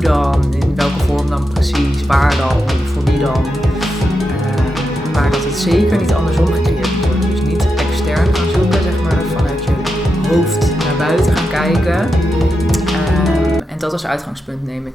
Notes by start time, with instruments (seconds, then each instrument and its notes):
0.00 closed hi-hat
0.05 808-style bass C#2, kick, closed hi-hat
0.15 closed hi-hat
0.24 closed hi-hat
0.33 808-style bass C#2, kick, closed hi-hat
0.43 closed hi-hat
0.52 808-style bass E2, closed hi-hat
0.61 808-style bass B1, kick, closed hi-hat
0.80 snare, clap, closed hi-hat
0.90 closed hi-hat
0.99 808-style bass C#2, kick, closed hi-hat
1.09 closed hi-hat
1.19 closed hi-hat
1.28 closed hi-hat
1.37 closed hi-hat
1.42 closed hi-hat
1.47 closed hi-hat
1.51 closed hi-hat
1.56 808-style bass C#2, kick, closed hi-hat
1.66 closed hi-hat
1.74 snare, clap, closed hi-hat
1.85 closed hi-hat
1.94 closed hi-hat
2.04 closed hi-hat
2.12 808-style bass C#2, kick, open hi-hat
2.22 kick
2.31 808-style bass E2, snare, clap, closed hi-hat
2.41 closed hi-hat
2.50 808-style bass G#2, kick, closed hi-hat
2.60 closed hi-hat
2.69 808-style bass C#2, kick, snare, clap, closed hi-hat
2.79 closed hi-hat
2.88 closed hi-hat
2.94 closed hi-hat
3.01 closed hi-hat
3.07 808-style bass G#1, clean electric guitar D#3, steel-string acoustic guitar G#3 G#4, kick, closed hi-hat
3.17 closed hi-hat
3.26 clean electric guitar D#3, steel-string acoustic guitar B3 B4, closed hi-hat
3.35 808-style bass G#1, kick, closed hi-hat
3.44 clean electric guitar D#3, steel-string acoustic guitar G#3 G#4, closed hi-hat
3.55 closed hi-hat
3.63 808-style bass G#1, clean electric guitar G#3, kick, closed hi-hat
3.74 steel-string acoustic guitar G#3 G#4
3.82 clean electric guitar D#3, snare, clap, closed hi-hat
3.92 closed hi-hat
4.01 808-style bass G#1, clean electric guitar D#3, steel-string acoustic guitar F#3 F#4, kick, closed hi-hat
4.10 closed hi-hat
4.20 steel-string acoustic guitar G#3 G#4, clean electric guitar D#4, closed hi-hat
4.29 808-style bass G#2, closed hi-hat
4.39 clean electric guitar B3, closed hi-hat
4.44 closed hi-hat
4.49 closed hi-hat
4.53 closed hi-hat
4.58 808-style bass G#1, clean electric guitar D#3, steel-string acoustic guitar G#3 G#4, kick, closed hi-hat
4.67 closed hi-hat
4.76 808-style bass F#1, clean electric guitar D#3, steel-string acoustic guitar B3 B4, snare, clap, closed hi-hat
4.86 closed hi-hat
4.96 clean electric guitar D#3, steel-string acoustic guitar G#3 G#4, closed hi-hat
5.06 closed hi-hat
5.14 808-style bass D#2, clean electric guitar G#3, kick, open hi-hat
5.24 808-style bass G#1, steel-string acoustic guitar G#3 G#4, kick
5.33 clean electric guitar D#3, snare, clap, closed hi-hat
5.43 closed hi-hat
5.52 clean electric guitar D#3, steel-string acoustic guitar F#3 F#4, closed hi-hat
5.61 closed hi-hat
5.71 808-style bass D#2, steel-string acoustic guitar G#3 G#4, clean electric guitar D#4, kick, closed hi-hat
5.80 closed hi-hat
5.89 808-style bass B2, clean electric guitar B3, steel-string acoustic guitar B3 B4, closed hi-hat
5.95 closed hi-hat
5.99 808-style bass D#2, closed hi-hat
6.04 closed hi-hat
6.09 808-style bass C#2, steel-string acoustic guitar G#3 G#4, kick, closed hi-hat
6.18 closed hi-hat
6.28 steel-string acoustic guitar A#3 A#4, closed hi-hat
6.37 808-style bass C#2, kick, closed hi-hat
6.47 steel-string acoustic guitar G#3 G#4, closed hi-hat
6.56 808-style bass E2, closed hi-hat
6.65 808-style bass B1, kick, closed hi-hat
6.75 steel-string acoustic guitar G#3 G#4
6.84 snare, clap, closed hi-hat
6.93 closed hi-hat
7.03 808-style bass C#2, steel-string acoustic guitar F#3 F#4, kick, closed hi-hat
7.12 closed hi-hat
7.22 steel-string acoustic guitar G#3 G#4, closed hi-hat
7.31 closed hi-hat
7.41 closed hi-hat
7.46 closed hi-hat
7.50 closed hi-hat
7.55 closed hi-hat
7.60 808-style bass C#2, steel-string acoustic guitar G#3 G#4, kick, closed hi-hat
7.69 closed hi-hat
7.78 steel-string acoustic guitar B3 B4, snare, clap, closed hi-hat
7.88 closed hi-hat
7.98 steel-string acoustic guitar G#3 G#4, closed hi-hat
8.07 closed hi-hat
8.16 808-style bass C#2, kick, open hi-hat
8.26 steel-string acoustic guitar G#3 G#4, kick
8.35 808-style bass E2, snare, clap, closed hi-hat
8.44 closed hi-hat
8.54 808-style bass G#2, steel-string acoustic guitar F#3 F#4, kick, closed hi-hat
8.63 closed hi-hat
8.72 808-style bass C#2, steel-string acoustic guitar G#3 G#4, kick, snare, clap, closed hi-hat
8.82 closed hi-hat
8.92 steel-string acoustic guitar B3 B4, closed hi-hat
8.98 closed hi-hat
9.05 closed hi-hat
9.11 808-style bass G#1, clean electric guitar D#3, steel-string acoustic guitar G#3 G#4, kick, closed hi-hat
9.20 closed hi-hat
9.29 clean electric guitar D#3, steel-string acoustic guitar B3 B4, closed hi-hat
9.39 808-style bass G#1, kick, closed hi-hat
9.48 clean electric guitar D#3, steel-string acoustic guitar G#3 G#4, closed hi-hat
9.58 closed hi-hat
9.67 808-style bass G#1, clean electric guitar G#3, kick, closed hi-hat
9.77 steel-string acoustic guitar G#3 G#4
9.86 clean electric guitar D#3, snare, clap, closed hi-hat
9.95 closed hi-hat
10.05 808-style bass G#1, clean electric guitar D#3, steel-string acoustic guitar F#3 F#4, kick, closed hi-hat
10.14 closed hi-hat
10.24 steel-string acoustic guitar G#3 G#4, clean electric guitar D#4, closed hi-hat
10.33 808-style bass G#2, closed hi-hat
10.43 clean electric guitar B3, closed hi-hat
10.48 closed hi-hat
10.52 closed hi-hat
10.57 closed hi-hat
10.61 808-style bass G#1, clean electric guitar D#3, steel-string acoustic guitar G#3 G#4, kick, closed hi-hat
10.71 closed hi-hat
10.80 808-style bass F#1, clean electric guitar D#3, steel-string acoustic guitar B3 B4, snare, clap, closed hi-hat
10.90 closed hi-hat
10.99 clean electric guitar D#3, steel-string acoustic guitar G#3 G#4, closed hi-hat
11.09 closed hi-hat
11.18 808-style bass D#2, clean electric guitar G#3, kick, open hi-hat
11.28 808-style bass G#1, steel-string acoustic guitar G#3 G#4, kick
11.37 clean electric guitar D#3, snare, clap, closed hi-hat
11.46 closed hi-hat
11.56 clean electric guitar D#3, steel-string acoustic guitar F#3 F#4, closed hi-hat
11.65 closed hi-hat
11.75 808-style bass D#2, steel-string acoustic guitar G#3 G#4, clean electric guitar D#4, kick, closed hi-hat
11.84 closed hi-hat
11.93 808-style bass B2, clean electric guitar B3, steel-string acoustic guitar B3 B4, closed hi-hat
11.99 closed hi-hat
12.03 808-style bass D#2, closed hi-hat
12.08 closed hi-hat
12.12 808-style bass C#2, clean electric guitar E3, steel-string acoustic guitar G#3 G#4, kick, closed hi-hat
12.22 closed hi-hat
12.31 clean electric guitar E3, steel-string acoustic guitar A#3 A#4, closed hi-hat
12.41 808-style bass C#2, kick, closed hi-hat
12.51 clean electric guitar E3, steel-string acoustic guitar G#3 G#4, closed hi-hat
12.60 808-style bass E2, closed hi-hat
12.69 808-style bass B1, clean electric guitar G#3, kick, closed hi-hat
12.79 steel-string acoustic guitar G#3 G#4
12.87 clean electric guitar E3, snare, clap, closed hi-hat
12.97 closed hi-hat
13.07 808-style bass C#2, clean electric guitar E3, steel-string acoustic guitar F#3 F#4, kick, closed hi-hat
13.16 closed hi-hat
13.26 steel-string acoustic guitar G#3 G#4, clean electric guitar E4, closed hi-hat
13.35 closed hi-hat
13.44 clean electric guitar C#4, closed hi-hat
13.49 closed hi-hat
13.54 closed hi-hat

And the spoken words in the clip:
dan, in welke vorm dan precies, waar dan, voor wie dan. Ehm, maar dat het zeker niet andersom gecreëerd moet worden. Dus niet extern gaan zoeken, zeg maar, vanuit je hoofd naar buiten gaan kijken. Ehm, en dat als uitgangspunt nemen.